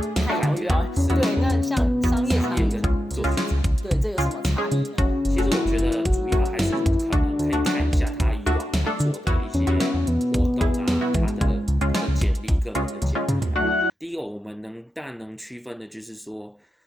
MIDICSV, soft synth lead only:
0, 0, Header, 1, 2, 480
1, 0, Start_track
1, 0, Tempo, 535714
1, 625, Time_signature, 4, 2, 24, 8
1, 12454, End_track
2, 0, Start_track
2, 0, Title_t, "Soft synth lead"
2, 0, Program_c, 0, 80
2, 0, Note_on_c, 0, 57, 98
2, 350, Note_off_c, 0, 57, 0
2, 866, Note_on_c, 0, 61, 118
2, 1583, Note_on_c, 0, 59, 106
2, 1596, Note_off_c, 0, 61, 0
2, 2060, Note_off_c, 0, 59, 0
2, 2065, Note_on_c, 0, 59, 97
2, 2288, Note_off_c, 0, 59, 0
2, 2307, Note_on_c, 0, 56, 83
2, 2990, Note_off_c, 0, 56, 0
2, 4468, Note_on_c, 0, 61, 96
2, 4946, Note_on_c, 0, 64, 107
2, 4959, Note_off_c, 0, 61, 0
2, 5425, Note_on_c, 0, 66, 117
2, 5438, Note_off_c, 0, 64, 0
2, 5905, Note_on_c, 0, 64, 107
2, 5918, Note_off_c, 0, 66, 0
2, 6387, Note_on_c, 0, 62, 94
2, 6400, Note_off_c, 0, 64, 0
2, 7346, Note_off_c, 0, 62, 0
2, 8549, Note_on_c, 0, 61, 119
2, 9026, Note_on_c, 0, 59, 116
2, 9040, Note_off_c, 0, 61, 0
2, 9741, Note_off_c, 0, 59, 0
2, 9747, Note_on_c, 0, 59, 98
2, 9985, Note_on_c, 0, 56, 86
2, 9998, Note_off_c, 0, 59, 0
2, 10705, Note_off_c, 0, 56, 0
2, 12144, Note_on_c, 0, 90, 120
2, 12454, Note_off_c, 0, 90, 0
2, 12454, End_track
0, 0, End_of_file